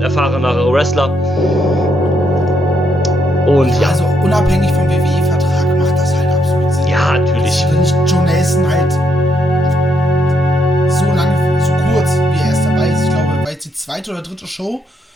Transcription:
0.00 13.45 F#2 medium
0.00 13.45 C#3 medium
0.00 13.45 F#4 medium
0.00 13.45 C#5 medium
0.00 13.45 F#5 medium
0.00 13.45 A5 medium
1.37 tam-tam medium
7.70 13.16 C#3 medium
12.44 13.45 A3 medium

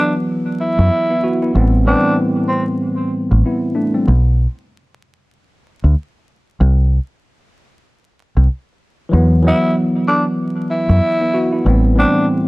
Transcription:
0.00 0.13 E3 medium
0.00 1.57 F#3 medium
0.00 1.11 B3 loud
0.00 0.14 D4 medium
0.60 1.51 E4 medium
0.79 0.89 F#2 loud
1.10 1.23 B3 medium
1.10 1.23 E4 medium
1.23 1.41 B3 medium
1.23 1.41 F#4 medium
1.42 1.56 B3 medium
1.42 1.72 E4 medium
1.53 1.93 A1 loud
1.53 1.76 A2 medium
1.53 1.76 E3 medium
1.53 1.77 G3 medium
1.53 1.77 B3 medium
1.58 1.78 C4 medium
1.84 2.66 A2 medium
1.84 2.67 E3 medium
1.84 2.67 G3 medium
1.84 2.68 B3 medium
1.84 2.15 D4 medium
1.89 2.68 C4 loud
2.48 2.65 C4 medium
3.31 3.41 A1 medium
3.46 3.75 B3 medium
3.46 3.75 E4 medium
3.75 3.93 A3 medium
3.75 3.93 D4 medium
3.94 4.07 G3 medium
3.94 4.07 C4 medium
4.08 4.46 B1 loud
5.84 5.94 D2 medium
6.61 6.98 C2 loud
8.37 8.47 C2 medium
9.09 9.51 E2 loud
9.09 9.33 E3 medium
9.09 9.34 F#3 medium
9.14 9.35 B3 medium
9.42 10.24 E3 medium
9.42 10.25 F#3 medium
9.47 10.26 B3 loud
9.47 9.75 E4 medium
10.08 10.24 D4 medium
10.71 11.61 E4 medium
10.89 10.99 F#2 loud
11.21 11.33 B3 medium
11.21 11.33 E4 medium
11.34 11.52 B3 medium
11.34 11.51 F#4 medium
11.52 11.66 B3 medium
11.52 11.82 E4 medium
11.64 12.04 A1 loud
11.64 11.86 A2 medium
11.64 11.87 E3 medium
11.64 11.87 G3 medium
11.64 11.88 B3 medium
11.68 11.88 C4 medium
11.94 12.48 A2 medium
11.94 12.48 E3 medium
11.94 12.48 G3 medium
11.94 12.48 B3 medium
11.99 12.48 C4 medium
11.99 12.26 D4 medium

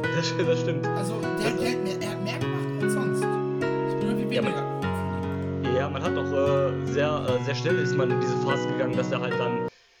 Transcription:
0.00 2.37 B2 medium
0.00 2.38 E3 medium
0.00 2.39 F#3 medium
0.00 4.77 E4 medium
0.00 0.46 F#4 medium
0.00 0.71 G#4 medium
0.00 2.08 B4 medium
0.44 1.61 B3 soft
0.84 0.94 G#4 medium
1.23 2.00 E4 medium
1.23 2.82 F#4 medium
1.62 2.39 B3 soft
2.01 2.40 E4 soft
2.41 9.68 C#3 medium
2.41 4.78 C#3 medium
2.41 4.79 G#3 medium
2.80 4.00 G#3 medium
2.80 5.26 F#4 medium
3.22 3.33 G#4 medium
3.61 4.78 E4 medium
3.61 4.83 A#4 medium
4.01 4.79 G#3 soft
4.42 4.81 C#4 soft
4.42 5.64 G#4 medium
4.82 7.24 F#2 medium
4.82 7.26 A#3 medium
4.82 7.26 F#4 medium
4.82 6.96 A#4 medium
5.23 6.45 C#3 soft
5.64 5.75 G#4 medium
6.05 7.25 C#4 medium
6.05 7.68 F#4 medium
6.46 7.26 C#3 soft
6.87 7.27 A#3 soft
7.28 9.68 B2 medium
7.28 9.68 B3 medium
7.28 9.68 D#4 medium
7.69 8.92 F#3 medium
7.69 9.68 F#4 medium
8.10 9.68 G#4 medium
8.49 9.68 D#4 medium
8.49 9.37 B4 medium
8.93 9.68 F#3 soft
9.31 9.68 B3 soft
9.31 9.68 A#4 medium

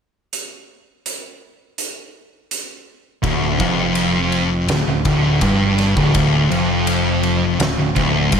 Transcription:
0.33 closed hi-hat medium
1.06 closed hi-hat medium
1.78 closed hi-hat medium
2.51 closed hi-hat medium
3.23 3.57 D1 medium
3.23 3.59 D2 loud
3.23 kick loud
3.23 ride medium
3.59 4.65 F1 medium
3.59 4.68 F2 loud
3.59 kick loud
3.59 ride medium
3.95 ride medium
4.32 ride medium
4.68 4.84 D1 medium
4.68 4.86 D2 medium
4.68 snare loud
4.68 ride medium
4.85 5.03 D1 medium
4.85 5.04 D2 medium
5.05 5.39 D1 medium
5.05 5.41 D2 medium
5.05 kick loud
5.05 ride medium
5.41 5.93 G1 medium
5.41 5.95 G2 loud
5.41 kick loud
5.41 ride medium
5.78 snare soft
5.78 ride medium
5.96 6.13 D1 medium
5.96 6.13 D2 medium
5.96 kick loud
6.14 6.49 D1 medium
6.14 6.50 D2 loud
6.14 kick loud
6.14 ride medium
6.51 7.56 F1 medium
6.51 7.59 F2 loud
6.51 ride medium
6.87 ride medium
7.23 ride medium
7.60 7.77 D1 medium
7.60 7.77 D2 medium
7.60 snare loud
7.60 ride medium
7.77 7.95 D1 medium
7.77 7.95 D2 medium
7.96 8.30 D1 medium
7.96 8.32 D2 medium
7.96 kick loud
7.96 ride medium
8.32 8.40 G1 medium
8.32 8.40 G2 loud
8.32 kick medium
8.32 ride medium

